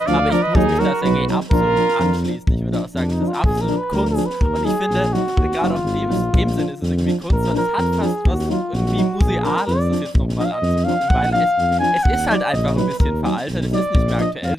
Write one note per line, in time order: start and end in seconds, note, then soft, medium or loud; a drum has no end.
0.06 0.34 D2 medium
0.06 0.17 F3 medium
0.06 0.16 D4 medium
0.06 0.32 D5 medium
0.06 0.34 F5 medium
0.06 snare soft
0.30 0.40 F3 medium
0.30 0.41 D4 medium
0.30 0.44 A#4 medium
0.30 0.45 D5 loud
0.30 snare soft
0.42 0.56 B4 medium
0.42 0.57 D#5 loud
0.55 0.82 D#2 loud
0.55 0.65 F#3 medium
0.55 0.81 D#4 loud
0.55 0.65 D#4 medium
0.55 0.81 G#4 loud
0.55 kick medium
0.68 snare soft
0.79 0.89 F#3 medium
0.79 0.89 D#4 medium
0.79 1.03 F#4 medium
0.79 1.03 A#4 loud
0.79 snare soft
1.02 1.30 B1 medium
1.02 1.12 F#3 medium
1.02 1.13 D#4 medium
1.02 1.27 F#4 medium
1.02 1.27 B4 medium
1.02 snare soft
1.27 1.37 F#3 medium
1.27 1.37 D#4 medium
1.27 snare soft
1.41 snare soft
1.51 1.78 A#1 medium
1.51 1.61 F3 medium
1.51 1.61 D4 medium
1.51 2.20 F4 loud
1.51 2.20 A#4 loud
1.51 kick loud
1.76 1.86 F3 medium
1.76 1.86 D4 medium
1.76 snare soft
1.88 snare soft
1.99 2.26 F2 medium
1.99 2.10 F3 medium
1.99 2.10 D4 medium
1.99 snare soft
2.13 snare soft
2.24 2.33 F3 medium
2.24 2.33 D4 medium
2.24 snare soft
2.47 2.74 A#1 medium
2.47 kick medium
2.71 2.81 F3 soft
2.71 2.81 D4 soft
2.71 snare soft
2.94 3.21 F2 medium
2.94 3.13 D4 medium
2.94 snare soft
3.08 3.29 D#4 medium
3.08 snare soft
3.19 3.30 F3 medium
3.19 3.29 D4 medium
3.28 3.44 F4 medium
3.33 snare soft
3.43 3.70 A#1 medium
3.43 3.63 G#4 medium
3.43 kick medium
3.56 snare soft
3.61 3.79 A#4 medium
3.67 3.77 F3 medium
3.67 3.78 D4 medium
3.67 snare soft
3.77 3.95 B4 medium
3.92 4.19 D2 loud
3.92 4.09 A#4 medium
3.92 snare soft
4.05 snare soft
4.10 4.27 G#4 medium
4.15 4.26 F3 medium
4.15 4.25 D4 medium
4.15 snare soft
4.26 4.43 B4 medium
4.30 snare soft
4.41 4.67 D#2 medium
4.41 4.66 A#4 loud
4.41 kick medium
4.54 snare soft
4.64 4.74 F#3 medium
4.64 4.74 D#4 medium
4.64 5.14 G#4 loud
4.64 snare soft
4.90 5.16 A#1 medium
4.90 snare soft
5.03 snare soft
5.12 5.22 F#3 medium
5.12 5.23 D#4 medium
5.12 5.72 F#4 medium
5.12 snare soft
5.27 snare soft
5.37 5.50 D#2 medium
5.37 kick medium
5.52 snare soft
5.61 5.83 F#1 medium
5.61 5.71 F#3 medium
5.61 5.71 D#4 medium
5.61 snare soft
5.71 6.90 F4 medium
5.75 snare soft
5.84 6.06 G#1 medium
5.84 snare soft
6.09 6.31 A#1 medium
6.09 6.19 F#3 medium
6.09 6.18 D#4 soft
6.09 snare soft
6.33 6.60 A#1 medium
6.33 kick medium
6.47 snare soft
6.56 6.66 F3 medium
6.56 6.66 D4 medium
6.56 snare soft
6.82 7.08 F2 loud
6.82 snare soft
6.97 snare soft
7.05 7.16 F3 medium
7.05 7.15 D4 soft
7.05 snare soft
7.21 snare soft
7.30 7.56 A#1 medium
7.30 7.53 A#4 medium
7.30 kick medium
7.44 snare soft
7.52 7.63 F3 medium
7.52 7.62 D4 medium
7.52 snare soft
7.57 8.04 A#4 medium
7.78 8.04 F2 medium
7.78 snare soft
7.92 snare soft
8.01 8.11 F3 medium
8.01 8.11 D4 medium
8.01 8.30 G#4 medium
8.01 snare soft
8.25 8.52 D#2 medium
8.25 8.50 F#4 medium
8.25 kick medium
8.39 snare soft
8.48 8.59 F#3 medium
8.48 8.58 D#4 medium
8.48 8.76 F4 medium
8.48 snare soft
8.73 8.99 A#1 medium
8.73 9.21 F#4 medium
8.73 snare soft
8.86 snare soft
8.95 9.07 F#3 medium
8.95 9.05 D#4 medium
8.95 snare soft
9.20 9.47 A#1 medium
9.20 9.46 G#4 medium
9.20 kick medium
9.44 9.54 F3 medium
9.44 9.53 D4 medium
9.44 9.65 A#4 medium
9.44 snare soft
9.57 snare soft
9.66 9.94 F2 loud
9.66 10.11 D5 medium
9.66 snare soft
9.90 10.01 F3 medium
9.90 10.00 D4 soft
9.90 snare soft
10.04 snare soft
10.14 10.41 A#1 medium
10.14 kick medium
10.29 snare soft
10.38 10.49 F3 medium
10.38 10.48 D4 medium
10.38 10.47 D#5 medium
10.38 snare soft
10.45 10.54 F5 medium
10.52 10.86 D#5 medium
10.62 10.89 F2 loud
10.62 snare soft
10.76 snare soft
10.85 10.96 F3 medium
10.85 10.95 D4 medium
10.85 11.10 F5 medium
10.85 snare soft
11.00 snare soft
11.09 11.36 A#1 medium
11.09 11.32 F#5 loud
11.09 kick medium
11.23 snare soft
11.32 11.44 F3 medium
11.32 11.44 D4 medium
11.32 11.77 F5 loud
11.32 snare soft
11.58 11.84 F2 medium
11.58 snare soft
11.71 snare soft
11.79 11.90 F3 medium
11.79 11.90 D4 medium
11.79 12.05 G#5 loud
11.79 snare soft
11.95 snare soft
12.03 12.31 D#2 medium
12.03 12.28 F#5 medium
12.03 kick medium
12.18 snare soft
12.28 12.38 F#3 medium
12.28 12.39 D#4 medium
12.28 12.52 D5 medium
12.28 snare soft
12.50 12.79 A#1 loud
12.50 12.75 D#5 medium
12.50 snare soft
12.67 snare soft
12.75 12.86 F#3 medium
12.75 12.85 D#4 medium
12.75 12.98 B4 medium
12.75 snare soft
12.89 snare soft
12.99 13.27 D#2 medium
12.99 13.22 A#4 medium
12.99 kick medium
13.23 13.34 F#3 medium
13.23 13.32 D#4 medium
13.23 snare soft
13.37 snare soft
13.48 13.74 B1 medium
13.48 snare soft
13.61 snare soft
13.71 13.81 F#3 medium
13.71 13.80 D#4 medium
13.71 snare soft
13.75 14.17 D5 loud
13.95 14.21 A#1 loud
13.95 kick loud
14.08 snare soft
14.18 14.28 F3 medium
14.18 14.27 D4 medium
14.18 14.31 D#5 medium
14.18 snare soft
14.42 14.54 F2 medium
14.42 14.54 F5 medium
14.42 snare soft